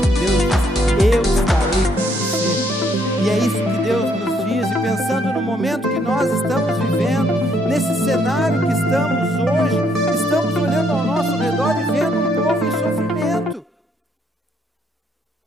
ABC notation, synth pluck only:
X:1
M:4/4
L:1/16
Q:1/4=124
K:Am
V:1 name="Synth pluck"
G, D G, F G, D G, F G, D G, G, F B, G, F | G, C G, E G, C G, E G, C G, G, E A, G, E | G, C G, E G, C G, E G, C G, G, E A, G, E | A, E A, F A, E A, F A, E A, A, F C A, F |
A, E A, F A, E A, F A, E C C F C C C | A, E A, F A, E A, F A, E A, A, F D A, F | A, E A, F A, E A, F A, E A, A, F D A, F |]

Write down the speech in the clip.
Deus diz: Eu estarei com você e é isso que Deus nos diz, e pensando no momento que nós estamos vivendo, nesse cenário que estamos hoje, estamos olhando ao nosso redor e vendo um povo em sofrimento.